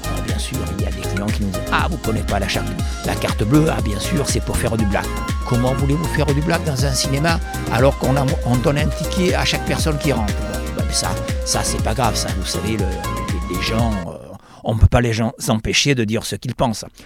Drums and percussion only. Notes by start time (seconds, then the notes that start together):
0.04 open hi-hat, shaker
0.17 closed hi-hat, shaker
0.29 kick, clap, closed hi-hat, ride, shaker
0.42 closed hi-hat, shaker
0.54 open hi-hat, shaker
0.67 closed hi-hat, shaker
0.79 kick, closed hi-hat, ride, shaker
0.92 clap, closed hi-hat, shaker
1.04 open hi-hat, shaker
1.17 closed hi-hat, high woodblock, shaker
1.29 kick, clap, closed hi-hat, ride, shaker
1.42 closed hi-hat, shaker
1.54 open hi-hat, shaker
1.67 closed hi-hat, shaker
1.79 kick, closed hi-hat, ride, shaker
1.92 closed hi-hat, shaker
2.04 open hi-hat, shaker
2.17 kick, closed hi-hat, shaker
2.29 kick, clap, closed hi-hat, ride, shaker
2.42 closed hi-hat, shaker
2.54 open hi-hat, high tom, shaker
2.67 closed hi-hat, mid tom, shaker
2.79 kick, closed hi-hat, crash, ride, shaker
2.92 closed hi-hat, high bongo, shaker
3.04 open hi-hat, shaker
3.16 closed hi-hat, high bongo, low conga, shaker
3.29 kick, clap, closed hi-hat, ride, shaker
3.42 closed hi-hat, high bongo, shaker
3.54 open hi-hat, shaker
3.66 closed hi-hat, high bongo, high conga, shaker
3.79 kick, closed hi-hat, ride, shaker
3.92 closed hi-hat, shaker
4.04 open hi-hat, high bongo, high conga, shaker
4.17 closed hi-hat, shaker
4.29 kick, clap, closed hi-hat, ride, high bongo, shaker
4.42 closed hi-hat, shaker
4.54 open hi-hat, high bongo, low conga, shaker
4.67 closed hi-hat, high conga, shaker
4.79 kick, closed hi-hat, ride, high bongo, shaker
4.92 clap, closed hi-hat, shaker
5.04 open hi-hat, shaker
5.17 closed hi-hat, high bongo, low conga, shaker
5.29 kick, clap, closed hi-hat, ride, shaker
5.41 closed hi-hat, high bongo, shaker
5.54 open hi-hat, shaker
5.66 closed hi-hat, high bongo, high conga, shaker
5.79 kick, closed hi-hat, ride, shaker
5.92 closed hi-hat, high bongo, shaker
6.04 open hi-hat, high conga, shaker
6.17 kick, closed hi-hat, shaker
6.29 kick, clap, closed hi-hat, ride, high bongo, shaker
6.42 closed hi-hat, shaker
6.54 open hi-hat, high bongo, shaker
6.66 closed hi-hat, high conga, shaker
6.79 kick, closed hi-hat, ride, high bongo, shaker
6.92 closed hi-hat, shaker
7.04 open hi-hat, high bongo, shaker
7.17 closed hi-hat, low conga, shaker
7.29 kick, clap, closed hi-hat, ride, shaker
7.41 closed hi-hat, high bongo, shaker
7.54 open hi-hat, shaker
7.67 closed hi-hat, high bongo, high conga, shaker
7.79 kick, closed hi-hat, ride, shaker
7.91 closed hi-hat, high bongo, shaker
8.04 open hi-hat, high conga, shaker
8.17 closed hi-hat, high bongo, shaker
8.29 kick, clap, closed hi-hat, ride, shaker
8.42 closed hi-hat, shaker
8.53 open hi-hat, high bongo, low conga, shaker
8.66 closed hi-hat, high conga, shaker
8.79 kick, closed hi-hat, ride, high bongo, shaker
8.92 clap, closed hi-hat, shaker
9.04 open hi-hat, high bongo, shaker
9.17 closed hi-hat, low conga, shaker
9.29 kick, clap, closed hi-hat, ride, high bongo, shaker
9.42 closed hi-hat, shaker
9.54 open hi-hat, shaker
9.66 closed hi-hat, high bongo, high conga, shaker
9.79 kick, closed hi-hat, ride, shaker
9.91 closed hi-hat, high bongo, shaker
10.03 open hi-hat, high conga, shaker
10.17 kick, closed hi-hat, high bongo, shaker
10.29 kick, clap, closed hi-hat, ride, shaker
10.41 closed hi-hat, high bongo, shaker
10.54 open hi-hat, shaker
10.66 closed hi-hat, high conga, shaker
10.79 kick, closed hi-hat, ride, shaker
10.92 closed hi-hat, high bongo, shaker
11.04 open hi-hat, shaker
11.16 closed hi-hat, high bongo, low conga, shaker
11.29 kick, clap, closed hi-hat, ride, shaker
11.42 closed hi-hat, high bongo, shaker
11.54 open hi-hat, shaker
11.66 closed hi-hat, high bongo, high conga, shaker
11.79 kick, closed hi-hat, ride, shaker
11.92 closed hi-hat, shaker
12.04 open hi-hat, high bongo, high conga, shaker
12.17 closed hi-hat, shaker
12.29 kick, clap, closed hi-hat, ride, high bongo, shaker
12.42 closed hi-hat, shaker
12.54 open hi-hat, high bongo, low conga, shaker
12.67 closed hi-hat, high conga, shaker
12.79 kick, closed hi-hat, ride, high bongo, shaker
12.92 clap, closed hi-hat, shaker
13.04 open hi-hat, shaker
13.16 closed hi-hat, high bongo, low conga, shaker
13.29 kick, clap, closed hi-hat, ride, shaker
13.42 closed hi-hat, high bongo, shaker
13.54 open hi-hat, shaker
13.67 closed hi-hat, high bongo, high conga, shaker
13.79 kick, closed hi-hat, ride, shaker
13.91 closed hi-hat, high bongo, shaker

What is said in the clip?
Alors bien sûr, il y a des clients qui nous disent Ah, vous ne prenez pas la, carte bleue Ah, bien sûr, c'est pour faire du black. Comment voulez-vous faire du black dans un cinéma alors qu'on on donne un ticket à chaque personne qui rentre? Bon, ben ça, ça c'est pas grave. Ça, vous savez, les, gens, euh, on ne peut pas les gens empêcher de dire ce qu'ils pensent.